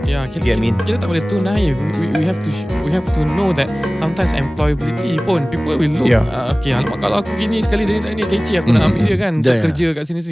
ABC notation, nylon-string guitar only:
X:1
M:4/4
L:1/16
Q:"Swing 16ths" 1/4=79
K:D#phr
V:1 name="Nylon-string guitar"
z G, F,2 G, B,2 G, F,2 G, B, z G, F,2 | A, D2 A, F,2 A, D z A, F,2 A, D2 A, | F,2 A, D z A, F,2 A, D z F, F z F, A, |]